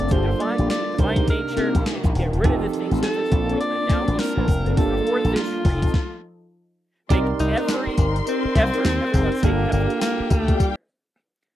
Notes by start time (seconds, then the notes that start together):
Already playing: C4 D4 F4 A4 D5
0.00 F#1 C4 D4 A4, closed hi-hat
0.11 G1 G3 A#3 D4 F4 G4 G#4 C5, kick, closed hi-hat
0.18 A4
0.40 D5, closed hi-hat
0.58 A#1 A#3 D4 F4 G4, closed hi-hat
0.70 D5, snare, closed hi-hat
0.98 C2 C3 D#3 A#3 D4 D#4 G4 A#4 C5, kick, closed hi-hat
1.16 A#3 C4 D#4 G4, kick, closed hi-hat
1.28 A#4, kick, closed hi-hat
1.57 A#3 C4 D#4 G4, muted slap bass stroke, snare, closed hi-hat
1.75 A#1, kick, closed hi-hat
1.86 snare, closed hi-hat
2.04 A#1, kick
2.15 D#1, open hi-hat
2.33 E1, closed hi-hat
2.44 F1 F3 A3 C4 D#4 F4 G4 A4, kick, closed hi-hat
2.73 closed hi-hat
2.91 A1 A3 C4 D#4 F4, closed hi-hat
3.03 A4, snare, closed hi-hat
3.31 A#1 A#3 C4 D4 F4 A5, kick, closed hi-hat
3.50 A#3 C4 D4 A4, closed hi-hat
3.61 D5, closed hi-hat
3.90 A#3 C4 D4 A4, muted slap bass stroke, kick, snare, closed hi-hat
4.08 A1, closed hi-hat
4.19 A#4, snare, closed hi-hat
4.37 A1 A#3 C4 D4 A4
4.48 F1, kick, open hi-hat
4.66 F#1 A#3 C4 D4 A4, closed hi-hat
4.73 A#3 A#4
4.77 G1 G3 A#3 D4 F4 G4 A4, kick, closed hi-hat
5.07 closed hi-hat
5.24 A#1 A#3 D4 F4 G4, closed hi-hat
5.36 F4, snare, closed hi-hat
5.64 F1 F3 D#4 A4, kick, open hi-hat
5.82 C4 D#4 F4 A4, kick, closed hi-hat
5.94 kick, snare
7.09 C2 C4 D#4 G4 A#4 D5 C6, kick, closed hi-hat, tambourine
7.39 C2 D#4, closed hi-hat, tambourine
7.57 C4 D#4 G4 A#4, closed hi-hat
7.68 snare, closed hi-hat, tambourine
7.87 muted slap bass stroke
7.97 G1 C4 D#4 G4 A#4, kick, closed hi-hat, tambourine
8.16 closed hi-hat
8.27 C4 D#4 G4 A#4, closed hi-hat, tambourine
8.45 muted slap bass stroke
8.56 C2, kick, snare, closed hi-hat
8.74 C4 D#4 G4 A#4, closed hi-hat
8.85 D#2, snare, closed hi-hat, tambourine
9.14 F#1 C4 D#4 G4 A#4, kick, open hi-hat, tambourine
9.32 closed hi-hat
9.42 G1 A#3 D4 F4 G4 A4 F5 G5, kick, closed hi-hat, tambourine
9.72 G1 A#3 D4 F4 G4, closed hi-hat, tambourine
9.90 closed hi-hat
10.01 A#3, snare, closed hi-hat, tambourine
10.20 muted slap bass stroke
10.30 D2 A3, kick, closed hi-hat, tambourine
10.48 A#3 D4 F4 G4, kick, closed hi-hat
10.60 G3, kick, closed hi-hat, tambourine